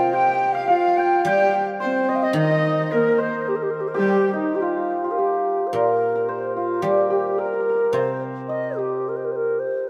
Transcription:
0.00 0.69 C3 medium
0.00 0.14 F4 medium
0.00 1.57 A#4 medium
0.00 1.67 C5 medium
0.00 1.83 D#5 medium
0.00 0.54 F5 medium
0.00 0.12 G5 loud
0.00 0.12 G5 medium
0.00 0.13 G5 medium
0.12 0.72 G4 medium
0.12 0.54 G5 medium
0.12 0.99 G5 loud
0.12 0.54 G5 loud
0.53 0.68 F5 medium
0.53 0.67 F5 medium
0.53 0.69 F5 medium
0.68 1.26 F4 medium
0.68 2.90 F5 medium
0.68 0.99 F5 loud
0.68 0.98 F5 medium
0.97 1.25 G5 medium
0.97 1.24 G5 loud
0.97 1.26 G5 medium
1.25 2.91 G3 medium
1.25 1.66 G4 medium
1.25 1.64 G5 loud
1.25 1.55 G5 loud
1.25 3.34 G5 loud
1.80 2.36 C4 medium
1.80 3.18 C5 medium
1.80 2.06 C5 medium
1.80 2.11 C5 medium
2.09 2.22 D#5 medium
2.09 2.17 D#5 medium
2.16 2.25 F5 medium
2.22 2.36 D#5 medium
2.22 2.37 D#5 medium
2.33 4.02 D#3 medium
2.33 2.94 D#4 medium
2.33 2.44 D#5 medium
2.33 2.93 D#5 medium
2.38 2.68 D#5 loud
2.44 2.51 D#5 medium
2.51 2.58 D#5 medium
2.59 2.65 D#5 medium
2.66 2.72 D#5 medium
2.72 2.80 D#5 medium
2.80 5.18 D#5 medium
2.91 3.48 A#3 medium
2.91 3.21 A#4 medium
2.91 3.22 A#4 medium
2.91 5.74 A#4 medium
3.18 5.82 C5 medium
3.18 3.47 C5 medium
3.18 3.50 C5 medium
3.48 3.58 G4 medium
3.56 3.64 A#4 medium
3.63 3.72 G4 medium
3.71 3.82 A#4 medium
3.81 3.90 G4 medium
3.88 4.00 A#4 medium
3.94 4.30 G3 medium
3.94 4.55 G4 medium
3.94 4.31 G4 loud
3.99 4.33 G4 medium
4.33 7.95 D#4 medium
4.33 4.57 D#4 medium
4.55 4.62 G4 medium
4.55 5.18 G4 medium
4.61 5.13 F4 medium
4.61 5.04 F4 medium
5.04 6.56 F4 medium
5.11 5.19 A#4 medium
5.18 5.69 G4 medium
5.18 6.82 G4 medium
5.67 5.75 C5 medium
5.73 7.39 A#2 medium
5.73 6.31 A#4 medium
5.73 6.15 A#4 medium
6.16 7.38 A#4 medium
6.28 7.93 C5 medium
6.28 6.55 C5 medium
6.56 6.84 F4 medium
6.56 9.89 F4 medium
6.82 8.50 G3 medium
6.82 7.10 G4 medium
7.10 8.78 G4 medium
7.10 7.41 G4 medium
7.38 7.45 A#4 medium
7.38 7.94 A#4 medium
7.46 7.53 A#4 soft
7.54 7.60 A#4 medium
7.60 7.69 A#4 medium
7.69 7.75 A#4 medium
7.75 7.84 A#4 soft
7.84 9.89 A#4 medium
7.92 9.62 C3 medium
7.92 8.23 C5 medium
7.92 9.89 C5 medium
8.48 8.79 D#5 medium
8.48 9.89 D#5 medium
8.78 9.10 G4 medium
8.78 9.89 G4 soft
9.09 9.18 A#4 medium
9.16 9.26 C5 medium
9.25 9.33 A#4 medium
9.32 9.37 C5 medium
9.36 9.61 A#4 medium
9.59 9.89 C5 medium

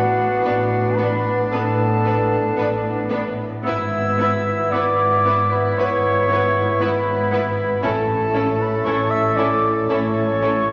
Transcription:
0.00 0.32 A1 medium
0.00 0.32 A2 medium
0.00 0.93 A2 medium
0.00 3.38 B3 soft
0.00 3.49 B3 medium
0.00 3.34 D4 soft
0.00 0.40 E4 medium
0.00 0.97 F#4 medium
0.00 0.99 F#5 medium
0.43 1.39 A1 medium
0.43 1.40 A2 medium
0.43 0.53 B3 soft
0.43 3.49 D4 medium
0.43 0.53 D4 soft
0.43 0.52 B4 soft
0.96 1.06 B3 soft
0.96 1.08 D4 soft
0.96 1.32 B4 medium
0.96 1.06 B4 soft
0.96 1.33 B5 medium
1.51 2.46 A1 medium
1.51 2.46 A2 medium
1.51 1.60 B3 soft
1.51 1.62 D4 soft
1.51 3.07 A4 medium
1.51 1.60 B4 soft
1.51 3.07 A5 medium
2.04 2.12 B3 soft
2.04 2.15 D4 soft
2.04 2.13 B4 soft
2.56 3.52 A1 medium
2.56 3.52 A2 medium
2.56 2.64 B3 soft
2.56 2.66 B4 soft
2.61 2.69 D4 soft
3.09 3.17 B3 soft
3.09 3.20 D4 soft
3.09 3.17 B4 soft
3.63 4.60 G#1 medium
3.63 4.61 G#2 medium
3.63 3.71 B3 soft
3.63 7.80 B3 medium
3.63 7.85 B3 medium
3.63 7.80 E4 medium
3.63 7.80 E4 soft
3.63 3.75 E4 medium
3.63 3.74 B4 soft
3.63 4.72 E5 medium
3.63 4.74 E6 medium
4.17 4.25 B3 soft
4.17 4.28 E4 soft
4.17 4.28 B4 soft
4.71 5.66 G#1 medium
4.71 5.66 G#2 medium
4.71 4.80 B3 soft
4.71 4.82 E4 soft
4.71 4.82 B4 soft
4.71 5.52 D5 medium
4.71 5.54 D6 medium
5.25 5.33 B3 soft
5.25 5.35 E4 soft
5.25 5.34 B4 soft
5.50 5.79 B4 medium
5.50 5.80 B5 medium
5.77 6.69 G#1 medium
5.77 6.69 G#2 medium
5.77 5.85 B3 soft
5.77 5.87 E4 soft
5.77 5.87 B4 soft
5.77 6.80 C#5 medium
5.77 6.84 C#6 medium
6.29 6.37 B3 soft
6.29 6.38 E4 soft
6.29 6.41 B4 soft
6.81 7.72 G#1 medium
6.81 7.72 G#2 medium
6.81 6.89 B3 soft
6.81 6.89 E4 soft
6.81 7.86 B4 medium
6.81 6.90 B4 soft
6.81 7.84 B5 medium
7.32 7.40 B3 soft
7.32 7.41 E4 soft
7.32 7.41 B4 soft
7.82 8.74 A1 medium
7.82 8.74 A2 medium
7.82 9.34 A2 medium
7.82 10.72 A3 medium
7.82 10.72 C#4 soft
7.82 7.91 C#4 soft
7.82 10.72 E4 medium
7.82 7.91 E4 medium
7.82 10.72 A4 soft
7.82 7.92 A4 medium
7.82 8.62 A4 medium
7.82 8.63 A5 medium
8.33 8.42 C#4 soft
8.33 8.41 E4 soft
8.33 8.43 A4 soft
8.60 8.88 B4 medium
8.60 8.86 B5 medium
8.84 9.78 A1 medium
8.84 9.77 A2 medium
8.84 8.94 C#4 soft
8.84 8.94 E4 soft
8.84 8.95 A4 soft
8.84 9.12 C#5 medium
8.84 9.12 C#6 medium
9.10 9.38 E5 medium
9.10 9.35 E6 medium
9.36 9.46 C#4 soft
9.36 9.45 E4 soft
9.36 9.46 A4 soft
9.36 9.71 D5 medium
9.36 9.70 D6 medium
9.88 10.72 A1 medium
9.88 9.98 C#4 soft
9.88 9.99 E4 soft
9.88 9.97 A4 soft
9.88 10.72 C#5 medium
9.88 10.72 C#6 medium
10.41 10.49 C#4 soft
10.41 10.50 E4 soft
10.41 10.51 A4 soft

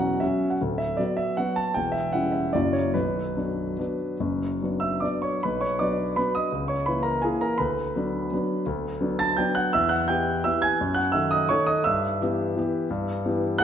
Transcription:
0.00 0.24 E1 soft
0.00 0.23 E2 soft
0.00 0.17 F#3 soft
0.00 0.18 C#4 soft
0.00 0.18 F#4 soft
0.00 0.20 F#5 medium
0.00 0.24 A#5 medium
0.20 0.57 F#3 soft
0.20 0.57 C#4 soft
0.20 0.57 F#4 soft
0.20 0.50 E5 medium
0.50 0.60 F#5 medium
0.61 0.98 D1 soft
0.61 0.98 D2 soft
0.78 0.98 E5 medium
0.97 1.34 F#3 soft
0.97 1.35 B3 soft
0.97 1.34 F#4 soft
0.97 1.18 D5 medium
1.17 1.37 E5 medium
1.37 1.72 F#3 soft
1.37 1.73 B3 soft
1.37 1.73 F#4 soft
1.37 1.57 F#5 medium
1.56 1.75 A5 medium
1.74 2.12 E1 soft
1.74 2.13 E2 soft
1.74 1.94 G5 medium
1.92 2.12 E5 medium
2.13 2.50 G3 soft
2.13 2.50 C#4 soft
2.13 2.50 E4 soft
2.13 2.33 F#5 medium
2.32 2.53 E5 medium
2.53 2.94 F#1 soft
2.53 2.94 F#2 soft
2.53 2.91 F#3 soft
2.53 2.92 A#3 soft
2.53 2.92 E4 soft
2.53 2.74 D5 medium
2.73 2.94 C#5 medium
2.94 3.35 B0 soft
2.94 3.35 B1 soft
2.94 5.03 B4 medium
3.37 3.76 F#3 soft
3.37 3.76 B3 soft
3.37 3.76 D4 soft
3.79 4.16 F#3 soft
3.79 4.17 B3 soft
3.79 4.17 D4 soft
4.20 4.60 F#1 soft
4.20 4.60 F#2 soft
4.62 5.00 F#3 soft
4.62 5.00 B3 soft
4.62 5.00 D4 soft
4.80 5.01 E5 soft
4.80 5.02 E6 medium
5.00 5.39 F#3 soft
5.00 5.39 B3 soft
5.00 5.40 D4 soft
5.00 5.22 D5 soft
5.00 5.23 D6 medium
5.22 5.42 C#5 soft
5.22 5.43 C#6 medium
5.43 5.79 B1 soft
5.43 5.61 B4 medium
5.43 5.61 B5 medium
5.61 5.78 C#5 soft
5.61 5.79 C#6 medium
5.79 6.13 F#3 soft
5.79 6.13 B3 soft
5.79 6.14 D4 soft
5.79 6.14 D5 soft
5.79 6.16 D6 medium
6.16 6.49 F#3 soft
6.16 6.49 B3 soft
6.16 6.50 D4 soft
6.16 6.34 B4 medium
6.16 6.35 B5 medium
6.35 6.68 D#5 soft
6.35 6.70 D#6 medium
6.52 6.86 C#2 soft
6.68 6.86 C#5 soft
6.68 6.87 C#6 medium
6.86 7.21 E3 soft
6.86 7.21 A#3 soft
6.86 7.21 E4 soft
6.86 7.04 B4 soft
6.86 7.05 B5 medium
7.03 7.22 A#4 medium
7.03 7.23 A#5 medium
7.22 7.56 E3 soft
7.22 7.56 A#3 soft
7.22 7.56 E4 soft
7.22 7.41 G#4 medium
7.22 7.41 G#5 medium
7.41 7.58 A#4 medium
7.41 7.59 A#5 medium
7.58 7.94 D2 soft
7.58 9.17 B4 medium
7.58 9.20 B5 medium
7.96 8.29 F#3 soft
7.96 8.29 B3 soft
7.96 8.29 D4 soft
8.32 8.65 F#3 soft
8.32 8.65 B3 soft
8.32 8.65 D4 soft
8.66 9.01 D2 medium
9.01 9.35 F#3 soft
9.01 9.35 B3 soft
9.01 9.35 D4 soft
9.19 9.38 A5 medium
9.19 9.38 A6 medium
9.37 9.71 F#3 soft
9.37 9.71 B3 soft
9.37 9.71 D4 soft
9.37 9.56 G5 medium
9.37 9.56 G6 medium
9.55 9.73 F#5 medium
9.55 9.74 F#6 medium
9.73 10.09 E2 medium
9.73 9.91 E5 medium
9.73 9.92 E6 medium
9.89 10.08 F#5 medium
9.89 10.09 F#6 medium
10.08 10.43 E3 soft
10.08 10.43 B3 soft
10.08 10.43 G4 soft
10.08 10.43 G5 medium
10.08 10.45 G6 medium
10.44 10.77 E3 soft
10.44 10.78 B3 soft
10.44 10.78 G4 soft
10.44 10.62 E5 medium
10.44 10.63 E6 medium
10.62 10.96 G#5 medium
10.62 10.97 G#6 medium
10.81 11.15 F#2 medium
10.94 11.13 F#5 soft
10.94 11.14 F#6 medium
11.12 11.47 D#3 soft
11.12 11.47 A3 soft
11.12 11.48 A4 soft
11.12 11.31 E5 medium
11.12 11.32 E6 medium
11.31 11.49 D#5 medium
11.31 11.50 D#6 medium
11.49 11.83 D#3 soft
11.49 11.83 A3 soft
11.49 11.83 A4 soft
11.49 11.67 C#5 medium
11.49 11.68 C#6 medium
11.66 11.85 D#5 medium
11.66 11.85 D#6 medium
11.84 12.20 G2 medium
11.84 13.39 E5 medium
11.84 13.42 E6 medium
12.21 12.54 E3 soft
12.21 12.54 B3 soft
12.21 12.54 G4 soft
12.56 12.88 E3 soft
12.56 12.88 B3 soft
12.56 12.89 G4 soft
12.90 13.24 G2 medium
13.25 13.58 E3 soft
13.25 13.57 B3 soft
13.25 13.58 G4 soft
13.58 13.63 F#6 loud

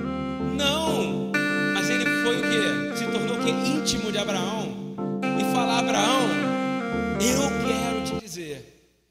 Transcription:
0.00 0.33 D#2 medium
0.00 0.33 D3 medium
0.00 0.33 G3 medium
0.00 0.33 C4 medium
0.00 0.33 F4 medium
0.00 0.33 G4 medium
0.04 0.63 C4 medium
0.39 0.88 D#2 medium
0.39 0.86 D3 medium
0.39 0.86 G3 medium
0.39 0.86 C4 medium
0.39 0.86 F4 medium
0.39 0.86 A4 medium
0.87 1.43 D3 medium
0.87 1.43 G3 medium
0.87 1.43 C4 medium
0.87 1.44 F4 medium
0.87 1.43 A4 medium
1.34 2.04 D4 loud
1.49 2.26 D3 medium
1.49 2.26 G3 medium
1.49 2.26 C4 medium
1.49 2.27 F4 medium
1.49 2.27 A4 medium
2.06 2.41 D4 loud
2.34 3.00 D3 medium
2.34 3.00 G3 medium
2.34 3.00 C4 medium
2.34 3.00 F4 medium
2.34 3.00 A4 medium
2.43 2.93 D4 loud
2.91 3.40 A#3 medium
3.06 3.39 D3 medium
3.06 3.40 G3 medium
3.06 3.40 C4 medium
3.06 3.40 F4 medium
3.06 3.40 A4 medium
3.39 3.77 C4 medium
3.43 4.20 D3 medium
3.43 4.20 G3 medium
3.43 4.20 C4 medium
3.43 4.20 F4 medium
3.43 4.20 A#4 medium
3.76 4.73 A#3 medium
4.26 4.92 D3 medium
4.26 4.93 G3 medium
4.26 4.93 C4 medium
4.26 4.93 F4 medium
4.26 4.93 A4 medium
4.98 5.32 D3 medium
4.98 5.32 G3 medium
4.98 5.32 C4 medium
4.98 5.32 F4 medium
4.98 5.32 A4 medium
5.23 5.97 C4 medium
5.35 6.12 D3 medium
5.35 6.12 G3 medium
5.35 6.12 C4 medium
5.35 6.12 F4 medium
5.35 6.12 A4 medium
5.95 6.45 D4 loud
6.19 6.85 D3 medium
6.19 6.86 G3 medium
6.19 6.86 C4 medium
6.19 6.86 F4 medium
6.19 6.86 A#4 medium
6.44 6.82 C4 medium
6.80 7.17 A#3 medium
6.92 7.25 D#2 medium
6.92 7.25 D3 medium
6.92 7.25 G3 medium
6.92 7.25 C4 medium
6.92 7.25 F4 medium
6.92 7.25 A4 medium
7.15 7.41 G3 medium
7.28 8.05 D#2 medium
7.28 8.05 D3 medium
7.28 8.05 G3 medium
7.28 8.05 C4 medium
7.28 8.06 F4 medium
7.28 8.06 A4 medium
7.39 7.66 A#3 medium
7.64 8.20 C4 medium
8.11 8.20 D#2 medium
8.11 8.20 D3 medium
8.11 8.20 G3 medium
8.11 8.20 C4 medium
8.11 8.20 F4 medium
8.11 8.20 A4 medium

